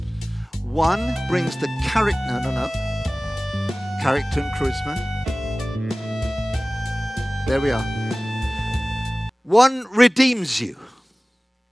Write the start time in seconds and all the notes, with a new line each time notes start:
Already playing: A1
0.21 closed hi-hat
0.53 G1, closed hi-hat
0.84 C2 E5, kick, closed hi-hat
1.00 C2
1.16 G5, closed hi-hat
1.32 C3
1.47 A5, snare, closed hi-hat
1.79 A5, kick, closed hi-hat
1.95 C2
2.11 F#5, kick, closed hi-hat
2.43 E5, closed hi-hat
2.74 G#1, closed hi-hat
3.05 G1 D5, kick, closed hi-hat
3.21 G1
3.37 closed hi-hat
3.53 G2
3.69 F#5, snare, closed hi-hat
4.01 A5, closed hi-hat
4.16 G1 G5
4.32 F#5, kick, closed hi-hat
4.64 kick, closed hi-hat
4.96 G1, snare, closed hi-hat
5.26 A1 A3 D4 G4 C5 E5, kick, closed hi-hat
5.43 A1
5.60 D5, closed hi-hat
5.75 A2
5.91 E5, snare, closed hi-hat
6.22 kick, snare, closed hi-hat
6.38 A1
6.53 G5, kick, snare, closed hi-hat
6.86 closed hi-hat
7.17 G1, snare, closed hi-hat
7.46 A3 D4 G4 D5 G5, kick, closed hi-hat
7.64 A1
7.79 closed hi-hat
7.95 A2
8.11 A5, snare, closed hi-hat
8.42 kick, closed hi-hat
8.58 A1
8.74 kick, closed hi-hat
9.05 closed hi-hat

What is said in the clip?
One brings the character, no, no, no, character and charisma. There we are. One redeems you.